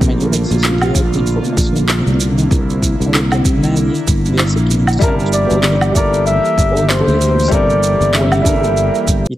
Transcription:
0.00 0.44 A#1 loud
0.00 4.98 D3 medium
0.00 2.16 A3 medium
0.00 2.16 A#3 medium
0.00 2.19 F4 medium
0.00 kick loud
0.00 shaker soft
0.20 shaker soft
0.33 shaker medium
0.51 0.90 A#1 medium
0.51 shaker soft
0.64 clap medium
0.64 shaker soft
0.81 low woodblock medium
0.81 shaker soft
0.95 1.38 A#1 medium
0.95 kick loud
0.95 shaker medium
1.13 shaker soft
1.26 shaker soft
1.44 shaker soft
1.57 2.00 A#1 medium
1.57 kick loud
1.57 shaker medium
1.76 shaker soft
1.89 clap loud
1.89 shaker soft
2.06 2.46 C2 medium
2.06 shaker soft
2.20 9.27 A#3 medium
2.20 4.99 E4 medium
2.20 shaker medium
2.38 shaker soft
2.51 2.94 C2 loud
2.51 kick loud
2.51 shaker soft
2.70 shaker soft
2.82 kick medium
2.82 shaker medium
3.00 3.40 C2 medium
3.00 shaker soft
3.14 clap medium
3.14 shaker soft
3.32 low woodblock medium
3.32 shaker soft
3.45 3.88 C2 medium
3.45 kick loud
3.45 shaker medium
3.63 shaker soft
3.76 shaker soft
3.95 shaker soft
4.07 4.57 G1 medium
4.07 kick loud
4.07 shaker medium
4.25 shaker soft
4.38 clap medium
4.38 shaker soft
4.57 4.97 A#1 medium
4.57 shaker soft
4.71 shaker medium
4.87 low woodblock medium
4.87 shaker soft
4.99 5.44 G1 medium
4.99 9.27 E3 medium
4.99 5.90 G3 medium
4.99 5.92 E4 medium
4.99 9.27 G4 medium
4.99 5.16 A#4 medium
4.99 5.93 A5 medium
4.99 kick loud
4.99 shaker soft
5.05 5.94 A#4 loud
5.20 shaker soft
5.33 5.91 D5 medium
5.33 shaker medium
5.50 5.91 G1 medium
5.50 shaker soft
5.63 clap medium
5.63 shaker soft
5.81 low woodblock medium
5.81 shaker soft
5.92 6.38 G1 medium
5.92 7.47 G3 medium
5.92 7.48 E4 medium
5.92 7.49 A4 medium
5.92 6.25 D5 loud
5.92 kick loud
5.92 shaker medium
5.98 7.49 A#4 loud
6.14 shaker soft
6.26 6.91 E5 loud
6.26 shaker soft
6.45 shaker soft
6.58 7.00 G1 loud
6.58 kick loud
6.58 shaker medium
6.76 shaker soft
6.90 7.54 C5 medium
6.90 clap loud
6.90 shaker soft
7.07 7.47 D2 medium
7.07 shaker soft
7.21 shaker medium
7.39 shaker soft
7.48 7.94 G1 medium
7.48 8.40 G3 medium
7.48 8.41 E4 medium
7.48 8.42 A4 medium
7.48 kick loud
7.48 shaker soft
7.52 8.43 A#4 loud
7.52 8.16 D5 loud
7.70 shaker soft
7.83 shaker medium
8.00 8.40 G1 medium
8.00 shaker soft
8.14 9.27 E5 medium
8.14 clap medium
8.14 shaker soft
8.32 low woodblock medium
8.32 shaker soft
8.42 8.88 G1 medium
8.42 9.27 G3 medium
8.42 9.27 E4 medium
8.42 9.27 A4 medium
8.42 kick loud
8.46 9.27 A#4 loud
8.46 shaker medium
8.64 shaker soft
8.77 shaker soft
8.95 shaker soft
9.07 9.27 G1 medium
9.07 kick medium
9.07 shaker medium

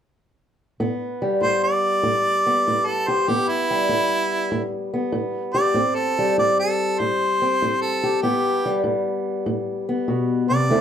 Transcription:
0.80 1.38 A2 medium
0.80 2.46 B3 medium
1.22 3.70 G3 medium
1.41 1.99 A2 medium
1.41 1.62 C5 medium
1.64 2.88 D5 medium
2.03 2.61 A2 medium
2.46 3.28 B3 medium
2.67 3.24 A2 medium
2.87 3.09 A4 medium
3.08 3.31 G4 medium
3.08 3.30 C5 medium
3.28 3.86 A2 medium
3.28 4.93 B3 medium
3.28 3.50 G4 medium
3.48 4.68 E4 loud
3.70 6.18 G3 medium
3.89 4.47 A2 medium
4.52 5.09 A2 medium
4.94 5.75 B3 medium
5.12 5.71 A2 medium
5.54 5.77 G4 medium
5.54 5.97 D5 loud
5.74 6.33 A2 medium
5.74 7.41 C4 medium
5.96 6.36 A4 medium
6.19 8.64 G3 medium
6.38 6.95 A2 medium
6.38 6.58 D5 medium
6.59 7.00 A4 medium
6.99 7.57 A2 medium
6.99 7.82 C5 medium
7.42 8.23 C4 medium
7.62 8.19 A2 medium
7.81 8.21 A4 medium
8.03 8.21 G4 medium
8.22 8.81 A2 medium
8.22 9.88 B3 medium
8.22 8.82 G4 medium
8.66 10.70 G3 medium
8.84 9.42 A2 medium
9.46 10.04 A2 medium
9.89 10.70 B3 medium
10.08 10.49 B2 medium
10.50 10.70 C3 medium
10.50 10.81 D5 medium
10.70 10.81 D3 medium
10.70 10.81 A3 medium
10.70 10.81 C4 medium
10.70 10.81 E4 medium

